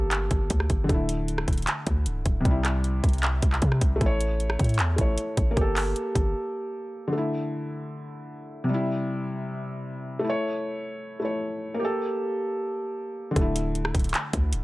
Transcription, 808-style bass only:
0.00 0.29 G1 loud
0.31 0.50 G1 loud
0.50 0.69 D2 loud
0.70 0.89 G1 loud
0.89 1.45 D1 loud
1.48 1.67 D1 loud
1.87 2.08 D2 loud
2.06 2.25 C1 loud
2.26 2.44 D1 loud
2.45 3.01 C2 loud
3.04 3.41 C2 loud
3.43 3.61 C2 loud
3.62 3.81 C3 loud
3.82 4.00 C2 loud
4.01 4.57 A1 loud
4.60 4.81 A2 loud
4.79 4.97 E2 loud
4.98 5.17 A1 loud
5.37 5.56 A1 loud
5.57 5.94 G1 loud
6.15 6.34 G1 loud
13.36 13.92 D1 loud
13.95 14.13 D1 loud
14.33 14.55 D2 loud
14.53 14.64 C1 loud

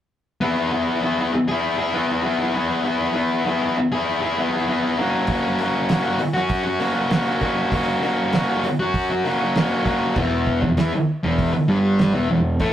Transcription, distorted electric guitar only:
0.41 0.71 B3 medium
0.41 0.73 E4 medium
0.41 0.75 G#4 medium
0.71 1.02 B3 medium
0.71 1.04 E4 medium
0.71 1.05 G#4 medium
1.02 1.32 B3 medium
1.02 1.21 E4 medium
1.02 1.17 G#4 medium
1.18 1.33 E4 soft
1.18 1.33 G#4 medium
1.33 muted distorted electric guitar stroke soft
1.48 1.81 E4 soft
1.48 1.77 G#4 medium
1.78 1.95 E4 soft
1.78 1.96 G#4 medium
1.94 2.23 B3 medium
1.94 2.11 E4 medium
1.94 2.07 G#4 medium
2.08 2.25 E4 soft
2.08 2.25 G#4 medium
2.24 2.53 B3 medium
2.24 2.42 E4 medium
2.24 2.38 G#4 medium
2.39 2.55 E4 soft
2.39 2.56 G#4 medium
2.54 2.83 B3 medium
2.54 2.85 E4 medium
2.54 2.86 G#4 medium
2.84 3.13 B3 medium
2.84 3.15 E4 medium
2.84 3.16 G#4 medium
3.14 3.44 B3 medium
3.14 3.47 E4 medium
3.14 3.47 G#4 medium
3.45 3.77 B3 medium
3.45 3.65 E4 medium
3.45 3.61 G#4 medium
3.62 3.78 E4 soft
3.62 3.77 G#4 medium
3.78 muted distorted electric guitar stroke soft
3.92 4.25 E4 soft
3.92 4.21 G#4 medium
4.22 4.39 E4 soft
4.22 4.40 G#4 medium
4.37 4.66 B3 medium
4.37 4.56 E4 medium
4.37 4.52 G#4 medium
4.53 4.69 E4 medium
4.53 4.69 G#4 medium
4.67 4.96 B3 medium
4.67 4.87 E4 medium
4.67 4.83 G#4 medium
4.84 4.99 E4 medium
4.84 4.97 G#4 medium
4.98 5.29 A#3 medium
4.98 5.31 C#4 medium
4.98 5.32 F#4 medium
5.30 5.59 A#3 medium
5.30 5.60 C#4 medium
5.30 5.62 F#4 medium
5.59 5.89 A#3 medium
5.59 5.91 C#4 medium
5.59 5.92 F#4 medium
5.89 6.19 A#3 medium
5.89 6.07 C#4 medium
5.89 6.04 F#4 medium
6.04 6.20 C#4 soft
6.04 6.20 F#4 medium
6.20 muted distorted electric guitar stroke soft
6.34 6.66 C#4 soft
6.34 6.63 F#4 medium
6.64 6.80 C#4 medium
6.64 6.81 F#4 medium
6.80 7.08 A#3 medium
6.80 6.97 C#4 medium
6.80 6.93 F#4 medium
6.94 7.10 C#4 soft
6.94 7.12 F#4 medium
7.09 7.40 A#3 medium
7.09 7.28 C#4 medium
7.09 7.25 F#4 medium
7.26 7.42 C#4 soft
7.26 7.43 F#4 medium
7.41 7.71 A#3 medium
7.41 7.73 C#4 medium
7.41 7.74 F#4 medium
7.73 8.01 A#3 medium
7.73 8.03 C#4 medium
7.73 8.04 F#4 medium
8.02 8.32 A#3 medium
8.02 8.34 C#4 medium
8.02 8.35 F#4 medium
8.34 8.64 A#3 medium
8.34 8.51 C#4 medium
8.34 8.48 F#4 medium
8.49 8.65 C#4 medium
8.49 8.66 F#4 medium
8.66 muted distorted electric guitar stroke soft
8.79 9.12 C#4 soft
8.79 9.09 F#4 medium
9.10 9.25 C#4 medium
9.10 9.27 F#4 medium
9.24 9.54 A#3 medium
9.24 9.42 C#4 medium
9.24 9.38 F#4 medium
9.39 9.56 C#4 soft
9.39 9.57 F#4 soft
9.56 9.85 A#3 medium
9.56 9.73 C#4 medium
9.56 9.69 F#4 medium
9.71 9.87 C#4 medium
9.71 9.88 F#4 medium
9.86 10.15 A#3 medium
9.86 10.16 C#4 medium
9.86 10.16 F#4 medium
10.17 10.61 E2 medium
10.17 10.62 E3 medium
10.63 10.78 E2 medium
10.78 10.92 E3 medium
10.78 10.92 E4 medium
10.93 muted distorted electric guitar stroke medium
11.23 11.52 E2 medium
11.23 11.53 E3 medium
11.54 muted distorted electric guitar stroke soft
11.68 12.13 G2 medium
11.68 12.14 G3 medium
12.14 12.28 E2 medium
12.14 12.29 E3 medium
12.29 12.54 E2 medium
12.60 12.72 A2 medium
12.60 12.72 A3 medium

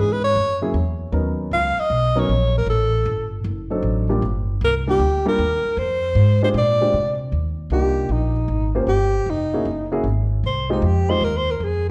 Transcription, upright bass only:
0.00 0.34 G#2 medium
0.35 0.73 F#2 medium
0.74 1.12 E2 medium
1.12 1.50 D#2 medium
1.51 1.75 C#2 medium
1.77 muted upright bass stroke soft
1.90 2.27 B1 medium
2.29 2.66 A#1 medium
2.66 3.04 A1 medium
3.05 3.43 G1 medium
3.44 3.82 F#1 medium
3.83 4.21 A1 medium
4.22 4.60 G1 medium
4.61 4.99 C2 medium
4.99 5.37 D2 medium
5.39 5.63 D#2 medium
5.65 muted upright bass stroke soft
5.77 6.15 F2 medium
6.15 6.53 G#2 loud
6.54 6.92 A#2 medium
6.94 7.31 C3 medium
7.32 7.69 D#2 medium
7.70 8.08 C2 medium
8.09 8.47 A#1 medium
8.48 8.86 G#1 medium
8.87 9.25 G1 medium
9.26 9.64 F1 medium
9.65 10.03 F#1 medium
10.04 10.42 G#1 medium
10.43 10.81 C2 medium
10.82 11.20 F2 medium
11.21 11.58 D#2 medium
11.60 11.90 F2 medium

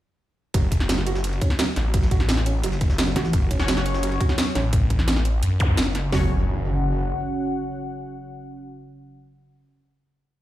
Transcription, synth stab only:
3.60 3.75 C#4 medium
3.60 3.75 F#4 medium
3.60 3.75 C#5 loud
3.77 3.82 C#4 loud
3.77 3.82 F#4 medium
3.77 3.82 C#5 loud
6.12 9.19 C#4 medium
6.12 9.19 F#4 medium
6.12 9.19 C#5 loud

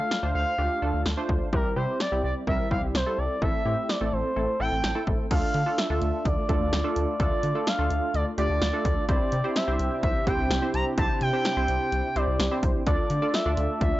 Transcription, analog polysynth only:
0.00 0.19 A3 medium
0.00 0.18 D4 medium
0.00 0.18 F4 medium
0.00 0.18 A4 medium
0.23 0.54 A3 medium
0.23 0.54 D4 medium
0.23 0.54 F4 medium
0.23 0.54 C5 medium
0.58 0.79 A3 medium
0.58 0.79 D4 medium
0.58 0.79 F4 medium
0.58 0.79 G4 medium
0.82 1.13 A3 medium
0.82 1.13 D4 medium
0.82 1.13 F4 medium
0.82 1.13 A4 medium
1.17 1.48 A3 medium
1.17 1.48 D4 medium
1.17 1.48 F4 medium
1.17 1.48 C5 loud
1.53 1.74 G3 medium
1.53 1.74 C4 medium
1.53 1.74 E4 medium
1.53 1.74 G4 medium
1.76 2.07 G3 medium
1.76 2.07 C4 medium
1.76 2.07 E4 medium
1.76 2.07 G4 medium
2.12 2.43 G3 medium
2.12 2.43 C4 medium
2.12 2.43 E4 medium
2.12 2.43 G4 medium
2.47 2.68 G3 medium
2.47 2.68 C4 medium
2.47 2.68 E4 medium
2.47 2.68 A#4 medium
2.71 3.02 G3 medium
2.71 3.02 C4 medium
2.71 3.02 E4 medium
2.71 3.02 G4 medium
3.06 3.37 G3 medium
3.06 3.37 C4 medium
3.06 3.37 E4 medium
3.06 3.37 A4 medium
3.42 3.62 A3 medium
3.42 3.62 C4 medium
3.42 3.62 E4 medium
3.42 3.62 A4 medium
3.65 3.96 A3 medium
3.65 3.96 C4 medium
3.65 3.96 E4 medium
3.65 3.96 G4 medium
4.01 4.32 A3 medium
4.01 4.32 C4 medium
4.01 4.32 E4 medium
4.01 4.32 A4 medium
4.36 4.57 A3 medium
4.36 4.57 C4 medium
4.36 4.57 E4 medium
4.36 4.57 A4 medium
4.60 4.91 A3 medium
4.60 4.91 C4 medium
4.60 4.91 E4 medium
4.60 4.91 A4 medium
4.95 5.26 A3 medium
4.95 5.26 C4 medium
4.95 5.26 E4 medium
4.95 5.26 A4 medium
5.31 5.62 A3 medium
5.31 5.62 D4 medium
5.31 5.62 F4 medium
5.31 5.62 A4 medium
5.66 5.87 A3 medium
5.66 5.87 D4 medium
5.66 5.87 F4 medium
5.66 5.87 A4 medium
5.90 6.42 A3 medium
5.90 6.42 D4 medium
5.90 6.42 F4 medium
5.90 6.42 A4 medium
6.49 6.80 A3 medium
6.49 6.80 D4 medium
6.49 6.80 F4 medium
6.49 6.80 A4 medium
6.84 7.15 A3 medium
6.84 7.15 D4 medium
6.84 7.15 F4 medium
6.84 7.15 A4 loud
7.20 7.51 A3 medium
7.20 7.51 D4 medium
7.20 7.51 F4 medium
7.20 7.51 A4 medium
7.55 7.76 A3 medium
7.55 7.76 D4 medium
7.55 7.76 F4 medium
7.55 7.76 A4 medium
7.79 8.31 A3 medium
7.79 8.31 D4 medium
7.79 8.31 F4 medium
7.79 8.31 A4 medium
8.38 8.69 A3 medium
8.38 8.69 D4 medium
8.38 8.69 F4 medium
8.38 8.69 G4 medium
8.73 9.04 A3 medium
8.73 9.04 D4 medium
8.73 9.04 F4 medium
8.73 9.04 A4 medium
9.09 9.40 C4 medium
9.09 9.40 E4 medium
9.09 9.40 G4 medium
9.09 9.40 C5 medium
9.44 9.65 C4 medium
9.44 9.65 E4 medium
9.44 9.65 G4 medium
9.44 9.65 C5 medium
9.68 10.19 C4 medium
9.68 10.19 E4 medium
9.68 10.19 G4 medium
9.68 10.19 C5 medium
10.27 10.58 C4 medium
10.27 10.58 E4 medium
10.27 10.58 G4 medium
10.27 10.58 C5 medium
10.62 10.93 C4 medium
10.62 10.93 E4 medium
10.62 10.93 G4 medium
10.62 10.93 C5 medium
10.98 11.29 C4 medium
10.98 11.29 E4 medium
10.98 11.29 G4 medium
10.98 11.29 C5 medium
11.33 11.54 C4 medium
11.33 11.54 E4 medium
11.33 11.54 G4 medium
11.33 11.54 C5 medium
11.57 12.09 C4 medium
11.57 12.09 E4 medium
11.57 12.09 G4 medium
11.57 12.09 C5 medium
12.16 12.47 C4 medium
12.16 12.47 E4 medium
12.16 12.47 G4 medium
12.16 12.47 C5 medium
12.51 12.82 C4 medium
12.51 12.82 E4 medium
12.51 12.82 G4 medium
12.51 12.82 C5 medium
12.87 13.18 D4 medium
12.87 13.18 F4 medium
12.87 13.18 A4 medium
12.87 13.18 D5 medium
13.22 13.43 D4 medium
13.22 13.43 F4 medium
13.22 13.43 A4 medium
13.22 13.43 D5 medium
13.46 13.98 D4 medium
13.46 13.98 F4 medium
13.46 13.98 A4 medium
13.46 13.98 D5 medium

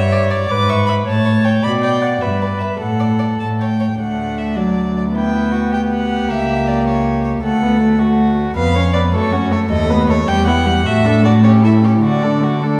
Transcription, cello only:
0.00 0.40 G2 medium
0.49 0.97 G#2 medium
1.06 1.54 A2 medium
1.63 2.12 B2 medium
2.22 2.71 G2 soft
2.80 3.30 A2 soft
3.40 3.89 A2 soft
3.99 6.25 D2 soft
6.29 7.41 C#2 soft
7.43 8.54 D2 soft
8.56 9.15 F2 medium
9.13 9.71 F#2 medium
9.70 10.27 D#2 medium
10.28 10.87 E2 medium
10.85 12.00 A2 medium
12.01 12.79 D3 soft

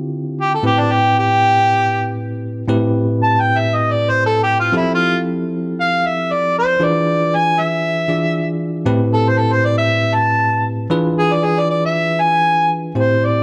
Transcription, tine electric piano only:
0.00 0.57 D3 medium
0.00 0.57 C4 medium
0.00 0.57 E4 medium
0.00 0.58 F4 medium
0.00 0.58 G4 medium
0.63 2.64 A2 medium
0.63 2.64 C4 medium
0.63 2.64 E4 medium
0.63 2.65 G4 medium
0.63 2.65 B4 medium
2.68 4.70 A2 medium
2.68 4.70 C4 medium
2.68 4.70 E4 medium
2.68 4.70 G4 medium
2.68 4.70 B4 medium
4.72 6.75 F3 medium
4.72 6.75 C4 medium
4.72 6.75 E4 medium
4.72 6.75 G4 medium
4.72 6.75 A4 medium
6.80 8.05 E3 medium
6.80 8.06 D4 medium
6.80 8.06 F4 medium
6.80 8.06 G#4 medium
6.80 8.06 B4 medium
8.08 8.85 E3 medium
8.08 8.85 D4 soft
8.08 8.85 F4 soft
8.08 8.85 G#4 soft
8.08 8.85 D5 medium
8.85 10.86 A2 medium
8.85 10.87 C4 medium
8.85 10.87 E4 medium
8.85 10.87 G4 medium
8.85 10.87 B4 medium
10.90 12.91 E3 medium
10.90 12.91 D4 medium
10.90 12.91 F4 medium
10.90 12.91 G#4 medium
10.90 12.91 B4 loud
12.95 13.43 A2 medium
12.95 13.43 C4 medium
12.95 13.43 E4 medium
12.95 13.43 G4 medium
12.95 13.43 C5 medium

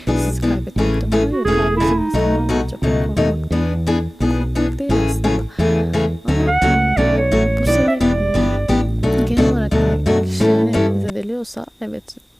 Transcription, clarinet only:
1.32 1.44 F#4 medium
1.45 1.76 G#4 loud
1.77 2.00 E4 medium
1.98 2.68 D#4 medium
6.48 6.99 F#5 loud
6.97 7.18 D5 loud
7.18 7.63 C#5 medium
7.67 7.86 D5 medium
7.88 7.94 E5 medium
8.02 8.86 D5 medium

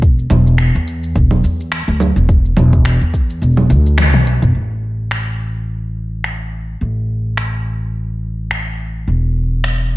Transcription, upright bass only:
0.00 0.26 E1 medium
0.31 0.69 E1 medium
0.75 1.11 E2 medium
1.15 1.38 E1 medium
1.44 1.82 E2 medium
1.88 2.09 D2 medium
2.16 2.53 E1 medium
2.57 2.96 E1 loud
3.01 3.38 E2 medium
3.42 3.71 E1 medium
3.70 4.14 D2 loud
4.14 4.36 B1 medium
4.42 4.52 E1 medium
4.55 6.79 A1 medium
6.81 9.05 A1 medium
9.07 9.96 E1 medium

